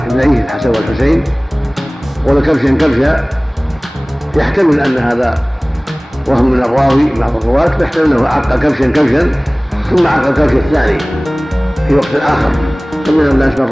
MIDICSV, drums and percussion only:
0, 0, Header, 1, 2, 480
1, 0, Start_track
1, 0, Tempo, 512821
1, 215, Time_signature, 4, 2, 24, 8
1, 12709, End_track
2, 0, Start_track
2, 0, Title_t, "Drums"
2, 93, Note_on_c, 9, 42, 56
2, 187, Note_off_c, 9, 42, 0
2, 212, Note_on_c, 9, 42, 88
2, 212, Note_on_c, 9, 62, 37
2, 212, Note_on_c, 9, 64, 86
2, 214, Note_on_c, 9, 36, 114
2, 306, Note_off_c, 9, 42, 0
2, 306, Note_off_c, 9, 62, 0
2, 306, Note_off_c, 9, 64, 0
2, 307, Note_off_c, 9, 36, 0
2, 339, Note_on_c, 9, 42, 35
2, 433, Note_off_c, 9, 42, 0
2, 449, Note_on_c, 9, 62, 36
2, 458, Note_on_c, 9, 42, 73
2, 543, Note_off_c, 9, 62, 0
2, 551, Note_off_c, 9, 42, 0
2, 571, Note_on_c, 9, 63, 73
2, 580, Note_on_c, 9, 42, 59
2, 665, Note_off_c, 9, 63, 0
2, 673, Note_off_c, 9, 42, 0
2, 687, Note_on_c, 9, 63, 77
2, 694, Note_on_c, 9, 42, 73
2, 697, Note_on_c, 9, 38, 105
2, 702, Note_on_c, 9, 39, 88
2, 780, Note_off_c, 9, 63, 0
2, 787, Note_off_c, 9, 42, 0
2, 791, Note_off_c, 9, 38, 0
2, 796, Note_off_c, 9, 39, 0
2, 813, Note_on_c, 9, 42, 40
2, 907, Note_off_c, 9, 42, 0
2, 935, Note_on_c, 9, 42, 71
2, 936, Note_on_c, 9, 36, 98
2, 1028, Note_off_c, 9, 42, 0
2, 1029, Note_off_c, 9, 36, 0
2, 1054, Note_on_c, 9, 42, 49
2, 1148, Note_off_c, 9, 42, 0
2, 1167, Note_on_c, 9, 62, 28
2, 1177, Note_on_c, 9, 42, 85
2, 1178, Note_on_c, 9, 36, 107
2, 1261, Note_off_c, 9, 62, 0
2, 1270, Note_off_c, 9, 42, 0
2, 1272, Note_off_c, 9, 36, 0
2, 1413, Note_on_c, 9, 42, 76
2, 1414, Note_on_c, 9, 62, 32
2, 1417, Note_on_c, 9, 36, 82
2, 1507, Note_off_c, 9, 42, 0
2, 1508, Note_off_c, 9, 62, 0
2, 1511, Note_off_c, 9, 36, 0
2, 1527, Note_on_c, 9, 63, 68
2, 1542, Note_on_c, 9, 42, 47
2, 1620, Note_off_c, 9, 63, 0
2, 1635, Note_off_c, 9, 42, 0
2, 1649, Note_on_c, 9, 62, 29
2, 1652, Note_on_c, 9, 42, 111
2, 1662, Note_on_c, 9, 38, 113
2, 1667, Note_on_c, 9, 39, 94
2, 1742, Note_off_c, 9, 62, 0
2, 1746, Note_off_c, 9, 42, 0
2, 1756, Note_off_c, 9, 38, 0
2, 1761, Note_off_c, 9, 39, 0
2, 1775, Note_on_c, 9, 42, 37
2, 1868, Note_off_c, 9, 42, 0
2, 1889, Note_on_c, 9, 62, 34
2, 1889, Note_on_c, 9, 64, 73
2, 1897, Note_on_c, 9, 46, 75
2, 1983, Note_off_c, 9, 62, 0
2, 1983, Note_off_c, 9, 64, 0
2, 1991, Note_off_c, 9, 46, 0
2, 2016, Note_on_c, 9, 42, 55
2, 2017, Note_on_c, 9, 36, 89
2, 2110, Note_off_c, 9, 36, 0
2, 2110, Note_off_c, 9, 42, 0
2, 2134, Note_on_c, 9, 64, 73
2, 2136, Note_on_c, 9, 36, 95
2, 2136, Note_on_c, 9, 42, 75
2, 2228, Note_off_c, 9, 64, 0
2, 2230, Note_off_c, 9, 36, 0
2, 2230, Note_off_c, 9, 42, 0
2, 2378, Note_on_c, 9, 42, 65
2, 2472, Note_off_c, 9, 42, 0
2, 2494, Note_on_c, 9, 63, 67
2, 2499, Note_on_c, 9, 42, 56
2, 2588, Note_off_c, 9, 63, 0
2, 2593, Note_off_c, 9, 42, 0
2, 2613, Note_on_c, 9, 63, 65
2, 2619, Note_on_c, 9, 42, 70
2, 2622, Note_on_c, 9, 38, 107
2, 2627, Note_on_c, 9, 39, 87
2, 2707, Note_off_c, 9, 63, 0
2, 2712, Note_off_c, 9, 42, 0
2, 2716, Note_off_c, 9, 38, 0
2, 2721, Note_off_c, 9, 39, 0
2, 2739, Note_on_c, 9, 42, 35
2, 2833, Note_off_c, 9, 42, 0
2, 2845, Note_on_c, 9, 62, 32
2, 2845, Note_on_c, 9, 64, 68
2, 2857, Note_on_c, 9, 36, 95
2, 2857, Note_on_c, 9, 42, 65
2, 2939, Note_off_c, 9, 62, 0
2, 2939, Note_off_c, 9, 64, 0
2, 2951, Note_off_c, 9, 36, 0
2, 2951, Note_off_c, 9, 42, 0
2, 2977, Note_on_c, 9, 42, 45
2, 3070, Note_off_c, 9, 42, 0
2, 3095, Note_on_c, 9, 62, 26
2, 3100, Note_on_c, 9, 36, 104
2, 3100, Note_on_c, 9, 42, 74
2, 3188, Note_off_c, 9, 62, 0
2, 3194, Note_off_c, 9, 36, 0
2, 3194, Note_off_c, 9, 42, 0
2, 3338, Note_on_c, 9, 62, 30
2, 3339, Note_on_c, 9, 36, 72
2, 3339, Note_on_c, 9, 42, 68
2, 3432, Note_off_c, 9, 36, 0
2, 3432, Note_off_c, 9, 42, 0
2, 3432, Note_off_c, 9, 62, 0
2, 3450, Note_on_c, 9, 63, 65
2, 3465, Note_on_c, 9, 42, 45
2, 3544, Note_off_c, 9, 63, 0
2, 3559, Note_off_c, 9, 42, 0
2, 3575, Note_on_c, 9, 62, 28
2, 3580, Note_on_c, 9, 42, 92
2, 3590, Note_on_c, 9, 38, 104
2, 3595, Note_on_c, 9, 39, 88
2, 3669, Note_off_c, 9, 62, 0
2, 3673, Note_off_c, 9, 42, 0
2, 3683, Note_off_c, 9, 38, 0
2, 3688, Note_off_c, 9, 39, 0
2, 3688, Note_on_c, 9, 63, 52
2, 3704, Note_on_c, 9, 42, 33
2, 3782, Note_off_c, 9, 63, 0
2, 3797, Note_off_c, 9, 42, 0
2, 3811, Note_on_c, 9, 64, 66
2, 3827, Note_on_c, 9, 42, 64
2, 3905, Note_off_c, 9, 64, 0
2, 3920, Note_off_c, 9, 42, 0
2, 3941, Note_on_c, 9, 42, 53
2, 4034, Note_off_c, 9, 42, 0
2, 4055, Note_on_c, 9, 64, 72
2, 4057, Note_on_c, 9, 36, 97
2, 4062, Note_on_c, 9, 42, 83
2, 4148, Note_off_c, 9, 64, 0
2, 4151, Note_off_c, 9, 36, 0
2, 4155, Note_off_c, 9, 42, 0
2, 4301, Note_on_c, 9, 42, 58
2, 4395, Note_off_c, 9, 42, 0
2, 4412, Note_on_c, 9, 63, 71
2, 4419, Note_on_c, 9, 42, 55
2, 4506, Note_off_c, 9, 63, 0
2, 4513, Note_off_c, 9, 42, 0
2, 4529, Note_on_c, 9, 63, 64
2, 4537, Note_on_c, 9, 42, 65
2, 4540, Note_on_c, 9, 38, 94
2, 4545, Note_on_c, 9, 39, 83
2, 4622, Note_off_c, 9, 63, 0
2, 4630, Note_off_c, 9, 42, 0
2, 4634, Note_off_c, 9, 38, 0
2, 4639, Note_off_c, 9, 39, 0
2, 4654, Note_on_c, 9, 42, 35
2, 4748, Note_off_c, 9, 42, 0
2, 4759, Note_on_c, 9, 64, 65
2, 4779, Note_on_c, 9, 42, 67
2, 4852, Note_off_c, 9, 64, 0
2, 4873, Note_off_c, 9, 42, 0
2, 4896, Note_on_c, 9, 42, 44
2, 4989, Note_off_c, 9, 42, 0
2, 5019, Note_on_c, 9, 36, 114
2, 5019, Note_on_c, 9, 42, 75
2, 5112, Note_off_c, 9, 42, 0
2, 5113, Note_off_c, 9, 36, 0
2, 5256, Note_on_c, 9, 42, 70
2, 5257, Note_on_c, 9, 36, 80
2, 5350, Note_off_c, 9, 42, 0
2, 5351, Note_off_c, 9, 36, 0
2, 5369, Note_on_c, 9, 63, 60
2, 5381, Note_on_c, 9, 42, 42
2, 5462, Note_off_c, 9, 63, 0
2, 5475, Note_off_c, 9, 42, 0
2, 5492, Note_on_c, 9, 42, 96
2, 5502, Note_on_c, 9, 38, 104
2, 5507, Note_on_c, 9, 39, 90
2, 5586, Note_off_c, 9, 42, 0
2, 5596, Note_off_c, 9, 38, 0
2, 5601, Note_off_c, 9, 39, 0
2, 5606, Note_on_c, 9, 63, 50
2, 5616, Note_on_c, 9, 42, 33
2, 5699, Note_off_c, 9, 63, 0
2, 5710, Note_off_c, 9, 42, 0
2, 5731, Note_on_c, 9, 64, 61
2, 5739, Note_on_c, 9, 42, 58
2, 5824, Note_off_c, 9, 64, 0
2, 5833, Note_off_c, 9, 42, 0
2, 5856, Note_on_c, 9, 42, 49
2, 5949, Note_off_c, 9, 42, 0
2, 5969, Note_on_c, 9, 64, 72
2, 5975, Note_on_c, 9, 36, 90
2, 5975, Note_on_c, 9, 42, 77
2, 6063, Note_off_c, 9, 64, 0
2, 6069, Note_off_c, 9, 36, 0
2, 6069, Note_off_c, 9, 42, 0
2, 6209, Note_on_c, 9, 62, 33
2, 6218, Note_on_c, 9, 42, 61
2, 6302, Note_off_c, 9, 62, 0
2, 6312, Note_off_c, 9, 42, 0
2, 6332, Note_on_c, 9, 63, 74
2, 6343, Note_on_c, 9, 42, 49
2, 6425, Note_off_c, 9, 63, 0
2, 6437, Note_off_c, 9, 42, 0
2, 6448, Note_on_c, 9, 62, 28
2, 6448, Note_on_c, 9, 63, 67
2, 6459, Note_on_c, 9, 42, 64
2, 6463, Note_on_c, 9, 38, 102
2, 6467, Note_on_c, 9, 39, 86
2, 6541, Note_off_c, 9, 62, 0
2, 6541, Note_off_c, 9, 63, 0
2, 6552, Note_off_c, 9, 42, 0
2, 6556, Note_off_c, 9, 38, 0
2, 6561, Note_off_c, 9, 39, 0
2, 6577, Note_on_c, 9, 42, 33
2, 6670, Note_off_c, 9, 42, 0
2, 6680, Note_on_c, 9, 62, 30
2, 6680, Note_on_c, 9, 64, 65
2, 6697, Note_on_c, 9, 36, 92
2, 6699, Note_on_c, 9, 42, 68
2, 6774, Note_off_c, 9, 62, 0
2, 6774, Note_off_c, 9, 64, 0
2, 6790, Note_off_c, 9, 36, 0
2, 6793, Note_off_c, 9, 42, 0
2, 6816, Note_on_c, 9, 42, 47
2, 6909, Note_off_c, 9, 42, 0
2, 6933, Note_on_c, 9, 62, 26
2, 6938, Note_on_c, 9, 42, 73
2, 6939, Note_on_c, 9, 36, 100
2, 7026, Note_off_c, 9, 62, 0
2, 7032, Note_off_c, 9, 42, 0
2, 7033, Note_off_c, 9, 36, 0
2, 7175, Note_on_c, 9, 42, 65
2, 7177, Note_on_c, 9, 36, 80
2, 7181, Note_on_c, 9, 62, 30
2, 7269, Note_off_c, 9, 42, 0
2, 7271, Note_off_c, 9, 36, 0
2, 7274, Note_off_c, 9, 62, 0
2, 7296, Note_on_c, 9, 63, 62
2, 7298, Note_on_c, 9, 42, 44
2, 7389, Note_off_c, 9, 63, 0
2, 7392, Note_off_c, 9, 42, 0
2, 7415, Note_on_c, 9, 42, 99
2, 7420, Note_on_c, 9, 62, 28
2, 7425, Note_on_c, 9, 38, 100
2, 7430, Note_on_c, 9, 39, 81
2, 7509, Note_off_c, 9, 42, 0
2, 7514, Note_off_c, 9, 62, 0
2, 7519, Note_off_c, 9, 38, 0
2, 7524, Note_off_c, 9, 39, 0
2, 7536, Note_on_c, 9, 42, 33
2, 7537, Note_on_c, 9, 63, 53
2, 7630, Note_off_c, 9, 42, 0
2, 7630, Note_off_c, 9, 63, 0
2, 7657, Note_on_c, 9, 64, 67
2, 7659, Note_on_c, 9, 42, 60
2, 7751, Note_off_c, 9, 64, 0
2, 7753, Note_off_c, 9, 42, 0
2, 7776, Note_on_c, 9, 42, 52
2, 7870, Note_off_c, 9, 42, 0
2, 7896, Note_on_c, 9, 36, 93
2, 7896, Note_on_c, 9, 42, 76
2, 7900, Note_on_c, 9, 62, 33
2, 7900, Note_on_c, 9, 64, 70
2, 7989, Note_off_c, 9, 36, 0
2, 7990, Note_off_c, 9, 42, 0
2, 7994, Note_off_c, 9, 62, 0
2, 7994, Note_off_c, 9, 64, 0
2, 8020, Note_on_c, 9, 42, 33
2, 8114, Note_off_c, 9, 42, 0
2, 8134, Note_on_c, 9, 62, 31
2, 8136, Note_on_c, 9, 42, 65
2, 8228, Note_off_c, 9, 62, 0
2, 8229, Note_off_c, 9, 42, 0
2, 8253, Note_on_c, 9, 63, 68
2, 8259, Note_on_c, 9, 42, 55
2, 8347, Note_off_c, 9, 63, 0
2, 8352, Note_off_c, 9, 42, 0
2, 8376, Note_on_c, 9, 63, 62
2, 8378, Note_on_c, 9, 42, 64
2, 8382, Note_on_c, 9, 38, 103
2, 8387, Note_on_c, 9, 39, 79
2, 8470, Note_off_c, 9, 63, 0
2, 8472, Note_off_c, 9, 42, 0
2, 8475, Note_off_c, 9, 38, 0
2, 8480, Note_off_c, 9, 39, 0
2, 8496, Note_on_c, 9, 42, 34
2, 8590, Note_off_c, 9, 42, 0
2, 8605, Note_on_c, 9, 64, 62
2, 8615, Note_on_c, 9, 36, 96
2, 8616, Note_on_c, 9, 42, 67
2, 8698, Note_off_c, 9, 64, 0
2, 8709, Note_off_c, 9, 36, 0
2, 8710, Note_off_c, 9, 42, 0
2, 8735, Note_on_c, 9, 42, 44
2, 8828, Note_off_c, 9, 42, 0
2, 8855, Note_on_c, 9, 42, 69
2, 8855, Note_on_c, 9, 62, 28
2, 8858, Note_on_c, 9, 36, 104
2, 8948, Note_off_c, 9, 42, 0
2, 8949, Note_off_c, 9, 62, 0
2, 8952, Note_off_c, 9, 36, 0
2, 9093, Note_on_c, 9, 42, 65
2, 9096, Note_on_c, 9, 36, 80
2, 9186, Note_off_c, 9, 42, 0
2, 9189, Note_off_c, 9, 36, 0
2, 9211, Note_on_c, 9, 63, 64
2, 9221, Note_on_c, 9, 42, 44
2, 9305, Note_off_c, 9, 63, 0
2, 9314, Note_off_c, 9, 42, 0
2, 9333, Note_on_c, 9, 42, 100
2, 9336, Note_on_c, 9, 62, 27
2, 9343, Note_on_c, 9, 38, 115
2, 9348, Note_on_c, 9, 39, 85
2, 9427, Note_off_c, 9, 42, 0
2, 9430, Note_off_c, 9, 62, 0
2, 9437, Note_off_c, 9, 38, 0
2, 9442, Note_off_c, 9, 39, 0
2, 9452, Note_on_c, 9, 63, 48
2, 9457, Note_on_c, 9, 42, 35
2, 9545, Note_off_c, 9, 63, 0
2, 9550, Note_off_c, 9, 42, 0
2, 9574, Note_on_c, 9, 62, 29
2, 9574, Note_on_c, 9, 64, 67
2, 9580, Note_on_c, 9, 42, 62
2, 9667, Note_off_c, 9, 62, 0
2, 9667, Note_off_c, 9, 64, 0
2, 9673, Note_off_c, 9, 42, 0
2, 9694, Note_on_c, 9, 42, 51
2, 9695, Note_on_c, 9, 36, 77
2, 9788, Note_off_c, 9, 42, 0
2, 9789, Note_off_c, 9, 36, 0
2, 9814, Note_on_c, 9, 36, 110
2, 9814, Note_on_c, 9, 42, 88
2, 9817, Note_on_c, 9, 64, 78
2, 9908, Note_off_c, 9, 36, 0
2, 9908, Note_off_c, 9, 42, 0
2, 9911, Note_off_c, 9, 64, 0
2, 10054, Note_on_c, 9, 36, 101
2, 10054, Note_on_c, 9, 62, 36
2, 10056, Note_on_c, 9, 42, 74
2, 10147, Note_off_c, 9, 62, 0
2, 10148, Note_off_c, 9, 36, 0
2, 10150, Note_off_c, 9, 42, 0
2, 10176, Note_on_c, 9, 63, 74
2, 10177, Note_on_c, 9, 42, 59
2, 10270, Note_off_c, 9, 63, 0
2, 10271, Note_off_c, 9, 42, 0
2, 10292, Note_on_c, 9, 42, 78
2, 10293, Note_on_c, 9, 62, 35
2, 10293, Note_on_c, 9, 63, 76
2, 10295, Note_on_c, 9, 38, 111
2, 10300, Note_on_c, 9, 39, 97
2, 10385, Note_off_c, 9, 42, 0
2, 10386, Note_off_c, 9, 62, 0
2, 10386, Note_off_c, 9, 63, 0
2, 10389, Note_off_c, 9, 38, 0
2, 10394, Note_off_c, 9, 39, 0
2, 10522, Note_on_c, 9, 62, 35
2, 10534, Note_on_c, 9, 42, 72
2, 10615, Note_off_c, 9, 62, 0
2, 10628, Note_off_c, 9, 42, 0
2, 10652, Note_on_c, 9, 42, 51
2, 10746, Note_off_c, 9, 42, 0
2, 10769, Note_on_c, 9, 62, 30
2, 10775, Note_on_c, 9, 42, 79
2, 10776, Note_on_c, 9, 36, 117
2, 10863, Note_off_c, 9, 62, 0
2, 10869, Note_off_c, 9, 42, 0
2, 10870, Note_off_c, 9, 36, 0
2, 11010, Note_on_c, 9, 42, 82
2, 11015, Note_on_c, 9, 36, 87
2, 11015, Note_on_c, 9, 62, 32
2, 11104, Note_off_c, 9, 42, 0
2, 11108, Note_off_c, 9, 36, 0
2, 11108, Note_off_c, 9, 62, 0
2, 11129, Note_on_c, 9, 63, 73
2, 11137, Note_on_c, 9, 42, 49
2, 11222, Note_off_c, 9, 63, 0
2, 11230, Note_off_c, 9, 42, 0
2, 11251, Note_on_c, 9, 42, 108
2, 11261, Note_on_c, 9, 38, 127
2, 11266, Note_on_c, 9, 39, 96
2, 11344, Note_off_c, 9, 42, 0
2, 11354, Note_off_c, 9, 38, 0
2, 11359, Note_off_c, 9, 39, 0
2, 11368, Note_on_c, 9, 63, 58
2, 11374, Note_on_c, 9, 42, 38
2, 11461, Note_off_c, 9, 63, 0
2, 11467, Note_off_c, 9, 42, 0
2, 11488, Note_on_c, 9, 64, 77
2, 11498, Note_on_c, 9, 42, 72
2, 11582, Note_off_c, 9, 64, 0
2, 11592, Note_off_c, 9, 42, 0
2, 11614, Note_on_c, 9, 42, 57
2, 11615, Note_on_c, 9, 36, 86
2, 11707, Note_off_c, 9, 42, 0
2, 11708, Note_off_c, 9, 36, 0
2, 11734, Note_on_c, 9, 36, 116
2, 11734, Note_on_c, 9, 64, 82
2, 11736, Note_on_c, 9, 42, 94
2, 11828, Note_off_c, 9, 36, 0
2, 11828, Note_off_c, 9, 64, 0
2, 11830, Note_off_c, 9, 42, 0
2, 11971, Note_on_c, 9, 62, 33
2, 11977, Note_on_c, 9, 42, 72
2, 12065, Note_off_c, 9, 62, 0
2, 12070, Note_off_c, 9, 42, 0
2, 12095, Note_on_c, 9, 63, 78
2, 12097, Note_on_c, 9, 42, 60
2, 12188, Note_off_c, 9, 63, 0
2, 12191, Note_off_c, 9, 42, 0
2, 12214, Note_on_c, 9, 63, 75
2, 12217, Note_on_c, 9, 42, 79
2, 12221, Note_on_c, 9, 38, 105
2, 12226, Note_on_c, 9, 39, 90
2, 12308, Note_off_c, 9, 63, 0
2, 12311, Note_off_c, 9, 42, 0
2, 12314, Note_off_c, 9, 38, 0
2, 12319, Note_off_c, 9, 39, 0
2, 12442, Note_on_c, 9, 62, 34
2, 12455, Note_on_c, 9, 36, 95
2, 12457, Note_on_c, 9, 42, 66
2, 12536, Note_off_c, 9, 62, 0
2, 12548, Note_off_c, 9, 36, 0
2, 12551, Note_off_c, 9, 42, 0
2, 12575, Note_on_c, 9, 42, 50
2, 12669, Note_off_c, 9, 42, 0
2, 12709, End_track
0, 0, End_of_file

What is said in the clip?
ابنيه الحسن والحسين. قول كبش كبشا يحتمل أن هذا وهم من الراوي بعض الرواة فيحتمل أنه عق كبشا كبشا ثم عق الكبش الثاني في وقت آخر. فمن الناس من